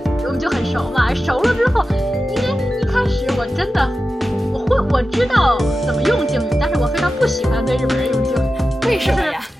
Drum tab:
CC |----------------|----------------|----------------|x---------------|
HH |----------------|----------------|----------------|x-xxx-xxx-xxx-ox|
CP |----------------|----------------|----------------|----x-------x---|
SD |----o-------o---|----o-------o---|----o-------o---|----o-------o---|
BD |o-------o-----o-|o-------o-o-----|o-------o-o---o-|o-------o-o-----|

CC |----------------|
HH |x-xxx-xxx-xxx-ox|
CP |----x-------x---|
SD |----o-------o---|
BD |o-------o-o---o-|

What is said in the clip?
我们就很熟嘛，熟了之后，因为一开始我真的我会我知道怎么用敬语，但是我非常不喜欢对日本人用敬语。为什么呀？